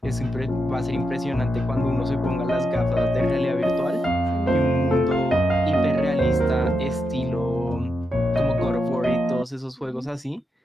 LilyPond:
<<
  \new Staff \with { instrumentName = "Grand piano" } { \time 3/4 \key bes \minor \tempo 4 = 134 r2. | r2 r8 ees''8 | des''8 ees''8 des''4 ees''4 | f''4 c''4 a'8 f''8 |
ees''8 f''8 ees''8 des''8 c''8 bes'8 | c''2 r4 | des''8 ees''8 des''4 ees''4 | }
  \new Staff \with { instrumentName = "Grand piano" } { \time 3/4 \key bes \minor bes,,4 <f des' f'>4 <f des' f'>4 | bes,,4 <f des' f'>4 <f des' f'>4 | bes,,4 <f des' f'>4 <f des' f'>4 | f,4 <a c' f'>4 <a c' f'>4 |
ges,4 <ges bes des'>4 <ees, ges c'>4 | <f a f'>4 c4 f,4 | bes,,4 <f bes f'>4 <f bes f'>4 | }
>>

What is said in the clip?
Es impre- va a ser impresionante cuando uno se ponga las gafas de realidad virtual y un mundo hiperrealista estilo como God of War y todos esos juegos así,